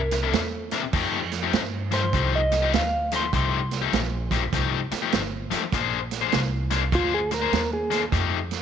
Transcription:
Already playing: C2 A#4
0.11 muted overdriven electric guitar stroke, snare, closed hi-hat
0.23 C3 A#3 D4 E4
0.29 A4
0.33 E2, snare, closed hi-hat
0.71 C3 A#3 D4 E4, snare, closed hi-hat
0.83 muted overdriven electric guitar stroke
0.93 F2 F3 A3 D#4 G4, kick, snare, crash
1.31 snare, closed hi-hat
1.43 F3 A3 D#4 G4
1.53 G2, snare, closed hi-hat
1.91 F3 A3 D#4 G4 C5, snare, closed hi-hat
2.03 muted overdriven electric guitar stroke
2.13 C2 F3 A3 D#4 G4, kick, closed hi-hat
2.35 D#5
2.52 muted overdriven electric guitar stroke, snare, closed hi-hat
2.62 F3 A3 D#4 G4
2.73 D2 F5, snare, closed hi-hat
3.11 F3 A3 D#4 G4, snare, closed hi-hat
3.16 C6
3.24 muted overdriven electric guitar stroke
3.33 C2 F3 A3 D#4 G4 C6, kick, closed hi-hat
3.71 snare, closed hi-hat
3.82 F3 A3 D#4 G4
3.92 A#1, snare, closed hi-hat
4.31 F3 A3 D#4 G4, kick, snare, closed hi-hat
4.43 muted overdriven electric guitar stroke
4.53 C2 F3 A3 D#4 G4, kick, snare, closed hi-hat
4.91 muted upright bass stroke, muted overdriven electric guitar stroke, snare, closed hi-hat
5.02 F3 A3 D#4 G4
5.12 G1, snare, closed hi-hat
5.51 F3 A3 D#4 G4, muted upright bass stroke, snare, closed hi-hat
5.62 muted overdriven electric guitar stroke
5.72 A#1 A#3 D4 G#4 C5, kick, snare, closed hi-hat
6.11 snare, closed hi-hat
6.21 A#3 D4 G#4 C5
6.32 C2, snare, closed hi-hat
6.70 A#3 D4 G#4 C5, snare, closed hi-hat
6.82 muted overdriven electric guitar stroke
6.92 D2 A#3 D4 F4 G#4 C5, kick, closed hi-hat
7.14 G#4
7.31 A#4, muted overdriven electric guitar stroke, snare, closed hi-hat
7.42 A#3 D4 G#4 C5
7.52 D#2, snare, closed hi-hat
7.73 G#4
7.91 A#3 D4 G#4 C5, snare, closed hi-hat
8.02 muted overdriven electric guitar stroke
8.12 F2 F3 A3 D#4 G4, kick, snare, closed hi-hat
8.51 snare, closed hi-hat

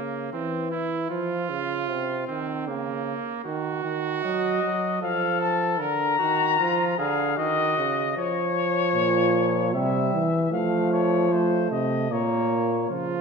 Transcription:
Already playing: C#3 A#3
0.33 E3 C4
0.71 E4
1.10 F3 F4
1.50 C#3
1.89 C3
2.27 D#3 C4
2.67 C#3 A#3
3.44 D#3 F#4
3.85 D#3
4.22 F#3 D#5
4.63 F#3
5.01 F3 A4 F5
5.41 A5
5.80 D3 A#4 A#5
6.19 D#3 F#4
6.58 F3 F4
6.98 D3 G#4 F5
7.37 D#3 F#4 D#5
7.78 C#3
8.17 F3 C#5
8.95 A#2
9.73 C3 G3 E5
10.13 E3
10.52 F3 A3 F5
10.92 C#5
11.31 A3 C5
11.71 C3 D#5
12.10 A#2 A#3 C#5
12.89 C#3 F3 F4

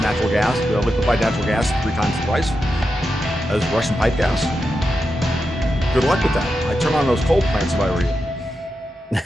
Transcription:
0.02 E1 E2 B2 E3 B4, ride
0.22 E2 B2, ride
0.42 E1 E2 B2 E3 B4, snare, ride
0.61 E1 E2 B2 E3, ride
0.82 E1 E2 B2 B4, kick, ride
1.02 E1 E2 B2 E3 D5, kick, ride
1.22 E1 E2 B2 E3 E5, snare, ride
1.42 D2 E2 B2, ride
1.62 E1 E2 B2 E3 G5, kick, ride
1.82 E2 B2, ride
2.02 E1 E2 B2 E3, snare, ride
2.21 E1 E2 B2 E3, ride
2.39 E1 E2 F#5, kick, ride
2.43 B2
2.61 E1 E2 B2 E3, kick, ride
2.81 B1 B2 F#3 B3, kick
3.01 G1 G2 D3 G3, snare
3.21 E1 E2 B2 E3 E5, ride
3.42 E2 B2, ride
3.61 E1 E2 B2 E3 E5, snare, ride
3.81 E1 E2 B2 E3, ride
4.01 E1 E2 B2 E5, kick, ride
4.21 E1 E2 B2 E3, kick, ride
4.41 E1 E2 B2 E3 G5, snare, ride
4.61 D2 E2 B2 A5, ride
4.81 E1 E2 B2 E3 E5, kick, ride
5.02 E2 B2, ride
5.22 E1 E2 B2 E3 E5, snare, ride
5.41 E1 E2 B2 E3, ride
5.62 E1 E2 B2 E5, kick, ride
5.81 E1 E2 B2 E3 E5, kick, ride
6.01 A1 A2 E3 A3 G5, snare, ride
6.21 D2 D3 A3 D4 A5, kick, ride
6.41 E1 E2 B2 E3 B4, ride
6.61 E2 B2, ride
6.81 E1 E2 B2 E3 B4, snare, ride
7.00 E1 E2 B2 E3 E5, ride
7.21 E1 E2 B2, kick, ride
7.41 E1 E2 B2 E3, kick, ride
7.60 E1 E2 B2 E3, snare, ride
7.81 A#1 E2 B2, ride
8.00 kick, crash

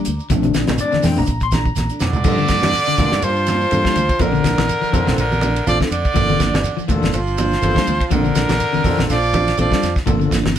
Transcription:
Already playing: G3 A#5 D6
0.05 D2, closed hi-hat, shekere
0.19 shekere
0.30 A#1 F3 A3 C4 D4, kick, closed hi-hat, low conga, shekere
0.43 D3, closed hi-hat, high conga, shekere
0.54 A#1 F3 A3 D4, snare, closed hi-hat, shekere
0.67 A#1 E3, snare, closed hi-hat, high conga, shekere
0.78 D5, closed hi-hat, shekere
0.91 D3, muted fingered electric bass stroke, snare, high conga, shekere
1.02 F2 E3 A3 C4 D4 G5, snare, open hi-hat, high conga, low conga, shekere
1.16 A#1 A3 D4 A#5, low conga, shekere
1.26 A#1, kick, closed hi-hat, shekere
1.40 C6, kick, closed hi-hat, shekere
1.51 F3 A3 D4 A#5, kick, snare, closed hi-hat, high conga, shekere
1.65 kick, shekere
1.75 A#1, snare, closed hi-hat, high conga, shekere
1.89 A3 D4, closed hi-hat, shekere
2.00 F2 D3 D5, snare, low conga, shekere
2.13 floor tom, low conga, shekere
2.24 G2 F3 A#3 D4 F4 A4, kick, crash, low conga, shekere
2.38 D3, shekere
2.48 G2 F3 A#3 D4, kick, snare, ride bell, shekere
2.62 G2 E3, snare, high conga, shekere
2.73 ride bell, shekere
2.87 D3, muted fingered electric bass stroke, shekere
2.98 D2 E3 A#3 D4 F4 G4, kick, snare, ride bell, high conga, low conga, shekere
3.11 G2 A#3 D4, snare, shekere
3.22 G2 F3 C5, ride bell, shekere
3.36 shekere
3.47 A#3 D4, snare, ride bell, high conga, shekere
3.61 shekere
3.71 G2 A#3 D4 F4 A4, ride bell, high conga, shekere
3.84 G3 A#3 D4, kick, snare, shekere
3.96 D2, ride bell, high conga, shekere
4.09 kick, ride bell, shekere
4.19 A#1 D3 F3 A3 C4 D4 F4 A4 A#4, kick, ride bell, low conga, shekere
4.32 D3, shekere
4.44 A#1 F3 A3 D4, kick, snare, ride bell, shekere
4.58 A#1 E3, snare, ride bell, high conga, shekere
4.69 ride bell, shekere
4.81 F3, muted fingered electric bass stroke, shekere
4.93 F2 E3 C4 D4 F4 A4, kick, ride bell, high conga, low conga, shekere
5.06 A#1 A3 D4, muted clean electric guitar stroke, snare, low conga, shekere
5.18 A#1 D3 A#4, ride bell, shekere
5.32 high conga, shekere
5.41 F3 A3 D4, ride bell, high conga, shekere
5.56 ride bell, shekere
5.67 A#1 F3 C4 D4 F4 A4 D5, ride bell, high conga, shekere
5.80 A3 D4, kick, snare, shekere
5.91 F2 D3 D5, ride bell, shekere
6.05 kick, shekere
6.14 G1 F3 A#3 D4 F4 A4, kick, ride bell, low conga, shekere
6.29 D3, high conga, shekere
6.39 G1 F3 A#3 D4, kick, snare, ride bell, shekere
6.53 G1, snare, high conga, shekere
6.64 ride bell, shekere
6.77 F3, muted fingered electric bass stroke, shekere
6.88 D2 E3 A#3 D4 F4 A4, kick, ride bell, high conga, low conga, shekere
7.02 G1 F3 A#3 D4, snare, low conga, shekere
7.13 G1 F3 C5, ride bell, shekere
7.27 shekere
7.37 F3 A#3 D4, ride bell, high conga, shekere
7.51 snare, shekere
7.61 G1 A#3 D4 F4 A4, ride bell, high conga, shekere
7.75 G3 A#3 D4, kick, snare, shekere
7.87 D2, ride bell, high conga, shekere
8.01 kick, ride bell, shekere
8.11 A#1 D3 F3 A3 C4 D4 F4 A4 A#4, kick, ride bell, low conga, shekere
8.24 D3, shekere
8.35 A#1 F3 A3 D4, snare, ride bell, shekere
8.49 A#1 E3, snare, ride bell, high conga, shekere
8.60 ride bell, shekere
8.73 D3, muted fingered electric bass stroke, high conga, shekere
8.83 F2 E3 C4 D4 F4 A4, kick, open hi-hat, high conga, low conga, shekere
8.97 A#1 F3 A3 D4, snare, low conga, shekere
9.10 A#1 F3 D5, snare, ride bell, shekere
9.23 shekere
9.33 F3 A3 D4, kick, ride bell, high conga, shekere
9.47 snare, ride bell, shekere
9.57 A#1 F3 C4 D4 F4 A4 D5, ride bell, high conga, shekere
9.71 G3 A3 D4, kick, snare, shekere
9.83 F2, snare, ride bell, shekere
9.96 kick, snare, shekere
10.06 G1 F3 A#3 D4 F4 A4, kick, ride bell, low conga, shekere
10.20 D3, shekere
10.30 G1 F3 A#3 D4, kick, snare, ride bell, shekere
10.44 G1 E3, snare, high conga, shekere

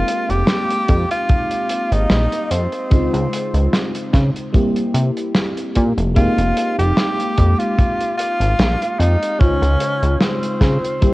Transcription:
Already playing: G#3 A#3 C4 D#4 F4 G4
0.08 closed hi-hat
0.29 F1 G4, closed hi-hat
0.47 snare, closed hi-hat
0.70 closed hi-hat
0.88 F2, kick, closed hi-hat
1.11 F4, closed hi-hat
1.29 kick, closed hi-hat
1.51 closed hi-hat
1.69 closed hi-hat
1.92 G#1 D#4, closed hi-hat
2.10 A#1, snare, closed hi-hat
2.32 closed hi-hat
2.51 F2 C4, closed hi-hat
2.72 closed hi-hat
2.90 C#2 C#3 G#3 C4 D#4 F4, kick, closed hi-hat
3.14 C#2, closed hi-hat
3.33 closed hi-hat
3.54 C#2, closed hi-hat
3.73 snare, closed hi-hat
3.95 closed hi-hat
4.13 C#3, kick, snare, closed hi-hat
4.36 closed hi-hat
4.52 G3 A#3 C4 E4 G4, kick, closed hi-hat
4.76 closed hi-hat
4.94 C3, closed hi-hat
5.17 closed hi-hat
5.35 snare, closed hi-hat
5.57 closed hi-hat
5.75 A#2, kick, closed hi-hat
5.97 F1, closed hi-hat
6.15 G#3 A#3 C4 D#4 F4 G4, kick, closed hi-hat
6.38 F1, closed hi-hat
6.57 closed hi-hat
6.78 F1 G4, closed hi-hat
6.97 snare, closed hi-hat
7.20 closed hi-hat
7.38 F2, kick, closed hi-hat
7.59 F4, closed hi-hat
7.78 kick, closed hi-hat
8.00 closed hi-hat
8.17 F4, closed hi-hat
8.40 G#1, closed hi-hat
8.59 A#1, snare, closed hi-hat
8.82 closed hi-hat
8.99 F2 D#4, closed hi-hat
9.22 closed hi-hat
9.39 C#2 C#3 G#3 C#4 D#4 F4 C5, kick, closed hi-hat
9.62 C#2, closed hi-hat
9.80 closed hi-hat
10.02 C#2, closed hi-hat
10.21 C4, snare, closed hi-hat
10.43 closed hi-hat
10.61 C#3, kick, snare, closed hi-hat
10.85 closed hi-hat
11.01 G3 A#3 C4 E4 G4, kick, closed hi-hat

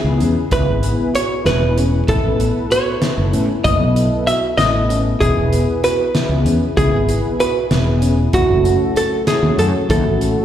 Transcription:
Already playing: B3 E4 G#4 B4
0.04 C#2
0.20 E2 C#4, closed hi-hat
0.51 C#2 B3 E4 G#4 B4, kick, closed hi-hat
0.67 G#1
0.83 closed hi-hat
1.14 F#4 C#5, closed hi-hat
1.44 E1 B3 E4 G#4 B4, snare, closed hi-hat
1.77 C#4, closed hi-hat
2.07 A1 B3 E4 A4 B4, kick, closed hi-hat
2.23 A1
2.40 closed hi-hat
2.71 F#4 C#5, closed hi-hat
3.01 B3 E4 A4 B4, snare, closed hi-hat
3.18 F#1
3.33 A2 C#4, closed hi-hat
3.64 F#1 B3 E4 A4 B4 D#5, kick, closed hi-hat
3.80 B1
3.96 closed hi-hat
4.27 F#4 E5, closed hi-hat
4.57 A1 B3 E4 A4 B4 D#5, snare, closed hi-hat
4.90 C#4, closed hi-hat
5.20 E1 B3 E4 G#4 B4, kick, closed hi-hat
5.35 E1
5.53 closed hi-hat
5.84 F#4 B4, closed hi-hat
6.14 B3 E4 G#4 B4, snare, closed hi-hat
6.29 C#2
6.45 E2 C#4, closed hi-hat
6.76 C#2 B3 E4 G#4 B4, kick, closed hi-hat
6.92 G#1
7.09 closed hi-hat
7.40 F#4 B4, closed hi-hat
7.70 E1 B3 E4 G#4 B4, snare, closed hi-hat
8.02 C#4, closed hi-hat
8.32 F#1 A3 C#4 E4 F#4 A4, kick, closed hi-hat
8.49 F#1
8.65 closed hi-hat
8.96 F#4 A4, closed hi-hat
9.26 A3 C#4 E4 F#4 G#4 C#5, snare, closed hi-hat
9.43 D#2
9.58 F#2 C#4 A4, closed hi-hat
9.89 D#2 A3 C#4 E4 F#4 A4, kick, closed hi-hat
10.04 A1
10.21 closed hi-hat

